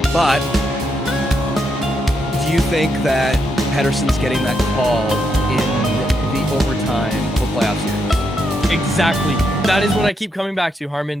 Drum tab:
CC |x---------------|----------------|----------------|----------------|
HH |--xxx-x-x-x-x-x-|x-xxx-x-x-x-x-x-|x-xxx-x-x-x-x-x-|x-xxx-x-x-x-x-x-|
SD |----o-------o---|----o----o--o---|----o-------o---|----o-------o---|
BD |o---o-----o-----|o---o-----o-----|o---o-----o-----|o---o-----o-----|

CC |----------------|
HH |x-xxx-x-x-x-x-x-|
SD |----o-------o---|
BD |o---o-----o-----|